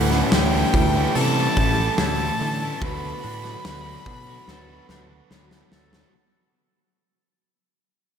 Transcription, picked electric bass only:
0.00 0.21 D2 loud
0.33 0.63 D2 loud
0.74 1.05 D2 loud
1.16 1.46 C3 medium
1.57 1.88 A1 loud
1.99 2.30 D2 loud
2.41 2.71 D3 loud
2.82 3.12 D2 loud
3.24 3.55 A2 medium
3.65 3.96 D2 loud
4.06 4.37 B2 medium
4.48 4.79 D2 loud
4.89 5.20 D2 loud
5.31 5.61 D2 medium
5.72 6.03 D2 medium

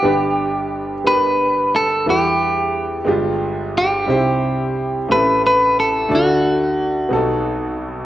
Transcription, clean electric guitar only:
0.00 1.07 G4 medium
1.07 1.76 B4 loud
1.76 2.06 A4 loud
2.10 3.77 G4 loud
3.78 5.11 G4 medium
5.12 5.42 B4 medium
5.47 5.79 B4 loud
5.80 6.13 A4 medium
6.15 7.77 F#4 medium

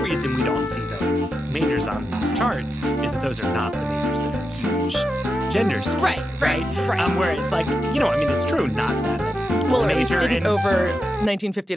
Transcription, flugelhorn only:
2.97 3.12 D4 medium
3.13 3.28 C4 medium
3.44 3.60 C4 medium
3.59 3.73 F4 medium
3.74 4.62 D4 medium
4.94 5.11 D5 medium
5.09 5.24 C5 medium
5.24 5.56 A4 medium
5.54 5.72 G4 medium
5.70 5.85 C4 medium
5.86 6.01 D4 medium
6.00 6.15 C4 medium
6.76 6.91 G4 medium
6.91 7.36 G4 medium
7.37 7.51 C5 medium
7.51 7.65 A4 medium
7.66 7.81 A4 medium
7.82 7.96 A4 medium
7.97 8.56 D5 loud
8.74 8.88 A4 loud
8.88 9.02 G4 medium
9.03 9.18 F4 medium
9.19 9.33 A4 loud
9.34 9.50 G4 medium
9.49 9.64 F4 medium
9.64 9.81 A4 medium
9.79 9.94 G4 medium
9.94 10.09 G4 medium
10.10 10.25 G4 medium
10.56 10.71 G5 loud
10.72 10.86 D5 medium
10.87 11.02 C5 medium
11.01 11.18 A4 medium
11.16 11.26 G#4 loud

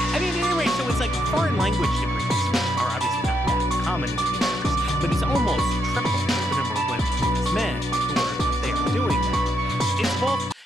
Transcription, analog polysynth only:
0.90 1.00 F#2 loud
0.90 1.00 B2 loud
0.90 1.00 D3 loud
1.13 1.58 F#2 loud
1.13 1.58 B2 loud
1.13 1.58 D3 loud
4.65 4.75 F#2 loud
4.65 4.75 B2 loud
4.65 4.75 D3 loud
4.88 5.33 F#2 loud
4.88 5.33 B2 loud
4.88 5.33 D3 loud
8.40 8.50 F#2 loud
8.40 8.50 B2 loud
8.40 8.50 D3 loud
8.63 9.08 F#2 loud
8.63 9.08 B2 loud
8.63 9.08 D3 loud

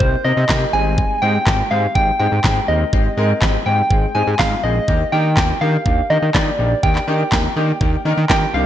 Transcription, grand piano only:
0.00 0.12 A#3 medium
0.00 0.12 C4 medium
0.00 0.12 D#4 medium
0.00 0.12 G4 medium
0.24 0.37 A#3 medium
0.24 0.37 C4 medium
0.24 0.37 D#4 medium
0.24 0.37 A#4 medium
0.49 0.61 A#3 medium
0.49 0.61 C4 medium
0.49 0.61 D#4 medium
0.49 0.61 G4 loud
0.73 1.13 G3 medium
0.73 1.12 G#3 medium
0.73 1.13 C4 medium
0.73 1.13 D#4 medium
1.22 1.34 G#3 medium
1.22 1.34 C4 medium
1.22 1.34 D#4 medium
1.22 1.34 G4 loud
1.47 1.59 G#3 medium
1.47 1.59 C4 medium
1.47 1.59 D#4 medium
1.47 1.59 G4 medium
1.71 1.83 G#3 medium
1.71 1.83 C4 medium
1.71 1.83 D#4 medium
1.71 1.83 G4 medium
1.95 2.07 G#3 medium
1.95 2.07 C4 medium
1.95 2.08 D#4 medium
1.95 2.08 G4 medium
2.20 2.32 G#3 medium
2.20 2.32 C4 medium
2.20 2.32 D#4 medium
2.20 2.32 G4 medium
2.44 2.56 G#3 loud
2.44 2.56 C4 medium
2.44 2.56 D#4 medium
2.44 2.56 G4 loud
2.68 2.81 G#3 medium
2.68 2.81 C4 medium
2.68 2.81 D#4 medium
2.68 2.81 A#4 medium
2.93 3.05 G#3 medium
2.93 3.05 C4 medium
2.93 3.05 D#4 medium
2.93 3.05 G4 loud
3.17 3.29 G#3 medium
3.17 3.29 C4 medium
3.17 3.29 D#4 medium
3.17 3.30 A#4 loud
3.42 3.54 G#3 medium
3.42 3.54 C4 medium
3.42 3.54 D#4 medium
3.42 3.54 G4 medium
3.66 3.78 G#3 medium
3.66 3.78 C4 medium
3.66 3.78 D#4 medium
3.66 3.78 G4 medium
3.90 4.02 G#3 medium
3.90 4.03 C4 medium
3.90 4.03 D#4 medium
3.90 4.03 G#4 medium
4.15 4.27 G#3 medium
4.15 4.27 C4 medium
4.15 4.27 D#4 medium
4.15 4.27 G4 medium
4.39 4.51 G#3 loud
4.39 4.51 C4 medium
4.39 4.51 D#4 medium
4.39 4.51 F4 loud
4.64 4.76 G#3 medium
4.64 4.76 C4 medium
4.64 4.76 D#4 medium
4.64 4.76 G#4 medium
4.88 5.00 A#3 medium
4.88 5.00 D4 medium
4.88 5.00 D#4 medium
4.88 5.00 G4 loud
5.12 5.24 A#3 medium
5.12 5.25 D4 medium
5.12 5.25 D#4 medium
5.12 5.25 G4 loud
5.37 5.49 A#3 medium
5.37 5.49 D4 medium
5.37 5.49 D#4 medium
5.37 5.49 G4 medium
5.61 5.73 A#3 medium
5.61 5.73 D4 medium
5.61 5.73 D#4 medium
5.61 5.74 G4 medium
5.86 5.98 A#3 medium
5.86 5.98 D4 medium
5.86 5.98 D#4 medium
5.86 5.98 G4 medium
6.10 6.22 A#3 medium
6.10 6.22 D4 medium
6.10 6.22 D#4 medium
6.10 6.22 G4 medium
6.34 6.46 A#3 loud
6.34 6.47 D4 medium
6.34 6.47 D#4 medium
6.34 6.47 G4 loud
6.59 6.71 A#3 medium
6.59 6.71 D4 medium
6.59 6.71 D#4 medium
6.59 6.71 G4 medium
6.83 6.95 A#3 medium
6.83 6.95 D4 medium
6.83 6.95 D#4 medium
6.83 6.95 G4 loud
7.07 7.20 A#3 medium
7.07 7.20 D4 medium
7.07 7.20 D#4 medium
7.07 7.20 G4 loud
7.32 7.44 A#3 medium
7.32 7.44 D4 medium
7.32 7.44 D#4 medium
7.32 7.44 G4 medium
7.56 7.68 A#3 medium
7.56 7.68 D4 medium
7.56 7.69 D#4 medium
7.56 7.69 G4 loud
7.81 7.93 A#3 medium
7.81 7.93 D4 medium
7.81 7.93 D#4 medium
7.81 7.93 G4 loud
8.05 8.17 A#3 medium
8.05 8.17 D4 medium
8.05 8.17 D#4 medium
8.05 8.17 A#4 loud
8.29 8.42 A#3 loud
8.29 8.42 D4 loud
8.29 8.42 D#4 loud
8.29 8.42 G4 loud
8.29 8.66 A#5 medium
8.54 8.66 A#3 medium
8.54 8.66 D4 medium
8.54 8.66 D#4 medium
8.54 8.66 G4 loud

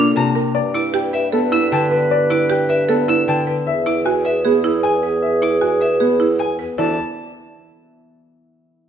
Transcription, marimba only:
0.00 0.22 D4 medium
0.35 0.61 A#4 medium
0.74 1.00 E4 medium
0.94 1.19 G4 medium
1.13 1.39 B4 medium
1.32 1.58 A4 medium
1.52 1.78 E4 medium
1.91 2.17 B4 medium
2.30 2.56 E4 medium
2.50 2.75 G4 medium
2.69 2.95 B4 medium
2.89 3.14 A4 medium
3.08 3.34 E4 medium
3.47 3.72 B4 medium
3.86 4.11 E4 medium
4.06 4.31 F#4 medium
4.25 4.50 B4 medium
4.45 4.70 G#4 medium
4.64 4.89 E4 medium
5.03 5.28 B4 soft
5.42 5.67 E4 medium
5.61 5.87 F#4 medium
5.81 6.06 B4 soft
6.00 6.26 G#4 medium
6.20 6.45 E4 medium
6.59 6.84 B4 soft
6.78 6.96 E4 medium

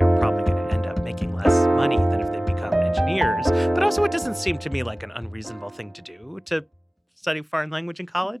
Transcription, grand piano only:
0.00 1.41 C4 medium
0.00 1.42 D#4 medium
0.00 1.42 F4 medium
0.00 1.43 A4 medium
1.45 3.42 C4 medium
1.45 3.42 D#4 medium
1.45 3.42 F4 medium
1.45 3.43 A4 medium
2.72 2.95 D#5 medium
2.97 3.20 G5 medium
3.21 3.44 A5 medium
3.45 5.42 C4 medium
3.45 5.42 D#4 medium
3.45 5.42 F4 medium
3.45 5.43 A4 medium
5.44 7.41 C4 medium
5.44 7.42 D#4 medium
5.44 7.42 F4 medium
5.44 7.43 C5 medium

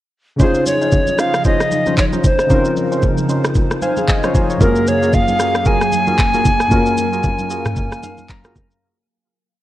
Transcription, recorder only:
0.41 0.65 C5 medium
0.67 1.21 C#5 medium
1.20 1.46 F5 loud
1.46 1.95 D#5 loud
1.99 2.05 C#5 medium
2.25 2.74 C5 medium
4.62 4.90 A#4 medium
4.88 5.16 C#5 medium
5.14 5.68 F5 loud
5.67 8.30 G#5 loud

